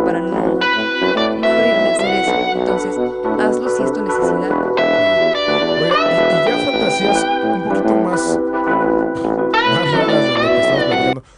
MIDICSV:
0, 0, Header, 1, 4, 480
1, 0, Start_track
1, 0, Tempo, 557103
1, 37, Time_signature, 4, 2, 24, 8
1, 9589, End_track
2, 0, Start_track
2, 0, Title_t, "Lead electric guitar"
2, 0, Program_c, 0, 29
2, 530, Note_on_c, 0, 71, 79
2, 970, Note_off_c, 0, 71, 0
2, 1008, Note_on_c, 0, 74, 87
2, 1071, Note_off_c, 0, 74, 0
2, 1234, Note_on_c, 0, 76, 88
2, 1681, Note_off_c, 0, 76, 0
2, 1717, Note_on_c, 0, 78, 88
2, 2163, Note_off_c, 0, 78, 0
2, 4121, Note_on_c, 0, 76, 82
2, 4603, Note_off_c, 0, 76, 0
2, 4607, Note_on_c, 0, 74, 76
2, 5088, Note_off_c, 0, 74, 0
2, 5092, Note_on_c, 0, 76, 91
2, 5572, Note_on_c, 0, 79, 91
2, 5579, Note_off_c, 0, 76, 0
2, 7451, Note_off_c, 0, 79, 0
2, 8217, Note_on_c, 0, 71, 73
2, 8596, Note_off_c, 0, 71, 0
2, 8596, Note_on_c, 0, 69, 73
2, 8689, Note_on_c, 0, 74, 85
2, 8703, Note_off_c, 0, 69, 0
2, 8929, Note_off_c, 0, 74, 0
2, 8932, Note_on_c, 0, 76, 98
2, 9311, Note_off_c, 0, 76, 0
2, 9311, Note_on_c, 0, 74, 98
2, 9404, Note_on_c, 0, 78, 82
2, 9421, Note_off_c, 0, 74, 0
2, 9589, Note_off_c, 0, 78, 0
2, 9589, End_track
3, 0, Start_track
3, 0, Title_t, "Tine electric piano"
3, 0, Program_c, 1, 4
3, 0, Control_c, 1, 64, 127
3, 0, Note_on_c, 1, 60, 78
3, 0, Note_on_c, 1, 64, 74
3, 0, Note_on_c, 1, 66, 83
3, 0, Note_on_c, 1, 71, 87
3, 272, Note_off_c, 1, 60, 0
3, 274, Note_off_c, 1, 64, 0
3, 276, Note_off_c, 1, 66, 0
3, 278, Note_off_c, 1, 71, 0
3, 393, Note_on_c, 1, 60, 59
3, 397, Note_on_c, 1, 64, 49
3, 402, Note_on_c, 1, 66, 61
3, 406, Note_on_c, 1, 71, 64
3, 716, Note_off_c, 1, 60, 0
3, 718, Note_off_c, 1, 64, 0
3, 720, Note_off_c, 1, 66, 0
3, 722, Note_off_c, 1, 71, 0
3, 871, Note_on_c, 1, 60, 68
3, 876, Note_on_c, 1, 64, 57
3, 879, Note_on_c, 1, 66, 61
3, 883, Note_on_c, 1, 71, 78
3, 1115, Note_off_c, 1, 60, 0
3, 1117, Note_off_c, 1, 64, 0
3, 1119, Note_off_c, 1, 66, 0
3, 1120, Note_off_c, 1, 71, 0
3, 1239, Note_on_c, 1, 60, 67
3, 1241, Note_on_c, 1, 64, 62
3, 1244, Note_on_c, 1, 66, 66
3, 1247, Note_on_c, 1, 71, 76
3, 1479, Note_off_c, 1, 60, 0
3, 1480, Note_off_c, 1, 64, 0
3, 1481, Note_off_c, 1, 66, 0
3, 1482, Note_off_c, 1, 71, 0
3, 1595, Note_on_c, 1, 60, 64
3, 1598, Note_on_c, 1, 64, 62
3, 1604, Note_on_c, 1, 66, 60
3, 1606, Note_on_c, 1, 69, 70
3, 1837, Note_off_c, 1, 60, 0
3, 1838, Note_off_c, 1, 64, 0
3, 1841, Note_off_c, 1, 66, 0
3, 1842, Note_off_c, 1, 69, 0
3, 1953, Note_on_c, 1, 62, 62
3, 1958, Note_on_c, 1, 66, 54
3, 1960, Note_on_c, 1, 69, 57
3, 1965, Control_c, 1, 64, 0
3, 1965, Note_on_c, 1, 71, 68
3, 2105, Control_c, 1, 64, 127
3, 2195, Note_off_c, 1, 62, 0
3, 2198, Note_off_c, 1, 66, 0
3, 2199, Note_off_c, 1, 69, 0
3, 2201, Note_off_c, 1, 71, 0
3, 2311, Note_on_c, 1, 62, 71
3, 2315, Note_on_c, 1, 66, 65
3, 2322, Note_on_c, 1, 69, 69
3, 2323, Note_on_c, 1, 71, 80
3, 2634, Note_off_c, 1, 62, 0
3, 2636, Note_off_c, 1, 66, 0
3, 2640, Note_off_c, 1, 69, 0
3, 2640, Note_off_c, 1, 71, 0
3, 2793, Note_on_c, 1, 62, 81
3, 2797, Note_on_c, 1, 66, 72
3, 2800, Note_on_c, 1, 69, 66
3, 2802, Note_on_c, 1, 71, 87
3, 3035, Note_off_c, 1, 62, 0
3, 3037, Note_off_c, 1, 66, 0
3, 3039, Note_off_c, 1, 69, 0
3, 3040, Note_off_c, 1, 71, 0
3, 3148, Note_on_c, 1, 62, 74
3, 3153, Note_on_c, 1, 66, 72
3, 3154, Note_on_c, 1, 69, 73
3, 3159, Note_on_c, 1, 71, 86
3, 3393, Note_off_c, 1, 62, 0
3, 3395, Note_off_c, 1, 66, 0
3, 3396, Note_off_c, 1, 69, 0
3, 3398, Note_off_c, 1, 71, 0
3, 3515, Note_on_c, 1, 62, 72
3, 3521, Note_on_c, 1, 66, 72
3, 3523, Note_on_c, 1, 69, 69
3, 3525, Note_on_c, 1, 71, 88
3, 3756, Note_off_c, 1, 62, 0
3, 3759, Note_off_c, 1, 66, 0
3, 3760, Note_off_c, 1, 69, 0
3, 3761, Note_off_c, 1, 71, 0
3, 3875, Note_on_c, 1, 62, 67
3, 3877, Note_on_c, 1, 66, 69
3, 3883, Note_on_c, 1, 67, 65
3, 3886, Note_on_c, 1, 71, 80
3, 3887, Control_c, 1, 64, 0
3, 4012, Control_c, 1, 64, 127
3, 4116, Note_off_c, 1, 62, 0
3, 4117, Note_off_c, 1, 66, 0
3, 4120, Note_off_c, 1, 67, 0
3, 4122, Note_off_c, 1, 71, 0
3, 4235, Note_on_c, 1, 62, 61
3, 4242, Note_on_c, 1, 66, 57
3, 4242, Note_on_c, 1, 67, 58
3, 4247, Note_on_c, 1, 71, 59
3, 4557, Note_off_c, 1, 62, 0
3, 4560, Note_off_c, 1, 66, 0
3, 4560, Note_off_c, 1, 67, 0
3, 4563, Note_off_c, 1, 71, 0
3, 4714, Note_on_c, 1, 62, 67
3, 4718, Note_on_c, 1, 66, 61
3, 4721, Note_on_c, 1, 67, 62
3, 4725, Note_on_c, 1, 71, 76
3, 4956, Note_off_c, 1, 62, 0
3, 4958, Note_off_c, 1, 66, 0
3, 4960, Note_off_c, 1, 67, 0
3, 4962, Note_off_c, 1, 71, 0
3, 5080, Note_on_c, 1, 62, 64
3, 5080, Note_on_c, 1, 66, 64
3, 5086, Note_on_c, 1, 67, 62
3, 5090, Note_on_c, 1, 71, 74
3, 5306, Note_off_c, 1, 62, 0
3, 5310, Note_off_c, 1, 66, 0
3, 5316, Note_on_c, 1, 62, 70
3, 5319, Note_off_c, 1, 71, 0
3, 5321, Note_off_c, 1, 67, 0
3, 5321, Note_on_c, 1, 66, 61
3, 5325, Note_on_c, 1, 68, 67
3, 5328, Control_c, 1, 64, 0
3, 5329, Note_on_c, 1, 71, 80
3, 5412, Note_off_c, 1, 62, 0
3, 5414, Note_off_c, 1, 66, 0
3, 5417, Note_off_c, 1, 68, 0
3, 5419, Note_off_c, 1, 71, 0
3, 5439, Note_on_c, 1, 62, 60
3, 5442, Note_on_c, 1, 66, 57
3, 5447, Note_on_c, 1, 68, 59
3, 5449, Note_on_c, 1, 71, 71
3, 5475, Control_c, 1, 64, 127
3, 5679, Note_off_c, 1, 62, 0
3, 5680, Note_off_c, 1, 66, 0
3, 5683, Note_off_c, 1, 68, 0
3, 5684, Note_off_c, 1, 71, 0
3, 5793, Note_on_c, 1, 60, 66
3, 5798, Note_on_c, 1, 64, 63
3, 5802, Note_on_c, 1, 67, 60
3, 5804, Note_on_c, 1, 71, 73
3, 5810, Control_c, 1, 64, 0
3, 5940, Control_c, 1, 64, 127
3, 6036, Note_off_c, 1, 60, 0
3, 6039, Note_off_c, 1, 64, 0
3, 6041, Note_off_c, 1, 67, 0
3, 6041, Note_off_c, 1, 71, 0
3, 6154, Note_on_c, 1, 60, 74
3, 6157, Note_on_c, 1, 64, 61
3, 6159, Note_on_c, 1, 67, 70
3, 6162, Note_on_c, 1, 71, 87
3, 6477, Note_off_c, 1, 60, 0
3, 6479, Note_off_c, 1, 64, 0
3, 6479, Note_off_c, 1, 67, 0
3, 6481, Note_off_c, 1, 71, 0
3, 6631, Note_on_c, 1, 60, 78
3, 6635, Note_on_c, 1, 64, 80
3, 6637, Note_on_c, 1, 67, 74
3, 6638, Note_on_c, 1, 71, 84
3, 6875, Note_off_c, 1, 60, 0
3, 6878, Note_off_c, 1, 64, 0
3, 6879, Note_off_c, 1, 67, 0
3, 6879, Note_off_c, 1, 71, 0
3, 6992, Note_on_c, 1, 60, 80
3, 6997, Note_on_c, 1, 64, 79
3, 7002, Note_on_c, 1, 67, 70
3, 7004, Note_on_c, 1, 71, 83
3, 7236, Note_off_c, 1, 60, 0
3, 7238, Note_off_c, 1, 64, 0
3, 7241, Note_off_c, 1, 67, 0
3, 7242, Note_off_c, 1, 71, 0
3, 7349, Note_on_c, 1, 60, 81
3, 7356, Note_on_c, 1, 67, 71
3, 7358, Note_on_c, 1, 64, 71
3, 7363, Note_on_c, 1, 71, 80
3, 7454, Note_off_c, 1, 60, 0
3, 7458, Note_off_c, 1, 64, 0
3, 7464, Note_off_c, 1, 71, 0
3, 7465, Note_on_c, 1, 60, 85
3, 7468, Note_on_c, 1, 64, 83
3, 7468, Note_on_c, 1, 65, 61
3, 7475, Note_on_c, 1, 71, 93
3, 7477, Note_off_c, 1, 67, 0
3, 7488, Control_c, 1, 64, 0
3, 7528, Note_on_c, 1, 66, 73
3, 7530, Note_off_c, 1, 65, 0
3, 7618, Control_c, 1, 64, 127
3, 7952, Note_off_c, 1, 60, 0
3, 7954, Note_off_c, 1, 64, 0
3, 7957, Note_off_c, 1, 71, 0
3, 7984, Note_off_c, 1, 66, 0
3, 8073, Note_on_c, 1, 60, 61
3, 8080, Note_on_c, 1, 64, 59
3, 8082, Note_on_c, 1, 66, 59
3, 8086, Note_on_c, 1, 71, 66
3, 8398, Note_off_c, 1, 60, 0
3, 8401, Note_off_c, 1, 64, 0
3, 8402, Note_off_c, 1, 66, 0
3, 8404, Note_off_c, 1, 71, 0
3, 8554, Note_on_c, 1, 60, 68
3, 8556, Note_on_c, 1, 64, 66
3, 8564, Note_on_c, 1, 66, 65
3, 8564, Note_on_c, 1, 71, 79
3, 8798, Note_off_c, 1, 60, 0
3, 8799, Note_off_c, 1, 64, 0
3, 8803, Note_off_c, 1, 66, 0
3, 8803, Note_off_c, 1, 71, 0
3, 8916, Note_on_c, 1, 60, 71
3, 8918, Note_on_c, 1, 64, 63
3, 8924, Note_on_c, 1, 66, 65
3, 8929, Note_on_c, 1, 74, 82
3, 9159, Note_off_c, 1, 60, 0
3, 9160, Note_off_c, 1, 64, 0
3, 9163, Note_off_c, 1, 66, 0
3, 9166, Note_off_c, 1, 74, 0
3, 9280, Note_on_c, 1, 60, 61
3, 9283, Note_on_c, 1, 64, 63
3, 9289, Note_on_c, 1, 66, 64
3, 9289, Note_on_c, 1, 71, 75
3, 9522, Note_off_c, 1, 60, 0
3, 9523, Note_off_c, 1, 64, 0
3, 9526, Note_off_c, 1, 66, 0
3, 9526, Note_off_c, 1, 71, 0
3, 9589, End_track
4, 0, Start_track
4, 0, Title_t, "Tuba"
4, 0, Program_c, 2, 58
4, 0, Note_on_c, 2, 33, 99
4, 125, Note_off_c, 2, 33, 0
4, 271, Note_on_c, 2, 33, 106
4, 437, Note_off_c, 2, 33, 0
4, 513, Note_on_c, 2, 45, 45
4, 562, Note_off_c, 2, 45, 0
4, 632, Note_on_c, 2, 45, 80
4, 715, Note_off_c, 2, 45, 0
4, 872, Note_on_c, 2, 42, 86
4, 956, Note_off_c, 2, 42, 0
4, 992, Note_on_c, 2, 45, 104
4, 1157, Note_off_c, 2, 45, 0
4, 1351, Note_on_c, 2, 47, 72
4, 1435, Note_off_c, 2, 47, 0
4, 1472, Note_on_c, 2, 35, 81
4, 1637, Note_off_c, 2, 35, 0
4, 1712, Note_on_c, 2, 36, 78
4, 1877, Note_off_c, 2, 36, 0
4, 1953, Note_on_c, 2, 35, 102
4, 2117, Note_off_c, 2, 35, 0
4, 2194, Note_on_c, 2, 35, 97
4, 2358, Note_off_c, 2, 35, 0
4, 2438, Note_on_c, 2, 47, 43
4, 2485, Note_off_c, 2, 47, 0
4, 2555, Note_on_c, 2, 47, 83
4, 2637, Note_off_c, 2, 47, 0
4, 2789, Note_on_c, 2, 45, 77
4, 2873, Note_off_c, 2, 45, 0
4, 2908, Note_on_c, 2, 47, 86
4, 3074, Note_off_c, 2, 47, 0
4, 3268, Note_on_c, 2, 48, 81
4, 3352, Note_off_c, 2, 48, 0
4, 3630, Note_on_c, 2, 41, 80
4, 3795, Note_off_c, 2, 41, 0
4, 3869, Note_on_c, 2, 28, 101
4, 4035, Note_off_c, 2, 28, 0
4, 4108, Note_on_c, 2, 28, 103
4, 4275, Note_off_c, 2, 28, 0
4, 4354, Note_on_c, 2, 40, 40
4, 4402, Note_off_c, 2, 40, 0
4, 4470, Note_on_c, 2, 40, 86
4, 4554, Note_off_c, 2, 40, 0
4, 4716, Note_on_c, 2, 38, 88
4, 4798, Note_off_c, 2, 38, 0
4, 4837, Note_on_c, 2, 40, 91
4, 5000, Note_off_c, 2, 40, 0
4, 5198, Note_on_c, 2, 28, 80
4, 5279, Note_off_c, 2, 28, 0
4, 5316, Note_on_c, 2, 28, 94
4, 5480, Note_off_c, 2, 28, 0
4, 5555, Note_on_c, 2, 34, 77
4, 5719, Note_off_c, 2, 34, 0
4, 5797, Note_on_c, 2, 33, 92
4, 5961, Note_off_c, 2, 33, 0
4, 6039, Note_on_c, 2, 33, 98
4, 6202, Note_off_c, 2, 33, 0
4, 6277, Note_on_c, 2, 45, 41
4, 6325, Note_off_c, 2, 45, 0
4, 6394, Note_on_c, 2, 45, 85
4, 6477, Note_off_c, 2, 45, 0
4, 6635, Note_on_c, 2, 43, 86
4, 6718, Note_off_c, 2, 43, 0
4, 6753, Note_on_c, 2, 45, 99
4, 6919, Note_off_c, 2, 45, 0
4, 7115, Note_on_c, 2, 40, 88
4, 7198, Note_off_c, 2, 40, 0
4, 7477, Note_on_c, 2, 33, 91
4, 7805, Note_off_c, 2, 33, 0
4, 7957, Note_on_c, 2, 33, 91
4, 8121, Note_off_c, 2, 33, 0
4, 8192, Note_on_c, 2, 45, 39
4, 8242, Note_off_c, 2, 45, 0
4, 8316, Note_on_c, 2, 45, 80
4, 8399, Note_off_c, 2, 45, 0
4, 8553, Note_on_c, 2, 42, 87
4, 8637, Note_off_c, 2, 42, 0
4, 8674, Note_on_c, 2, 45, 91
4, 8840, Note_off_c, 2, 45, 0
4, 9038, Note_on_c, 2, 47, 80
4, 9121, Note_off_c, 2, 47, 0
4, 9154, Note_on_c, 2, 35, 81
4, 9320, Note_off_c, 2, 35, 0
4, 9399, Note_on_c, 2, 36, 77
4, 9563, Note_off_c, 2, 36, 0
4, 9589, End_track
0, 0, End_of_file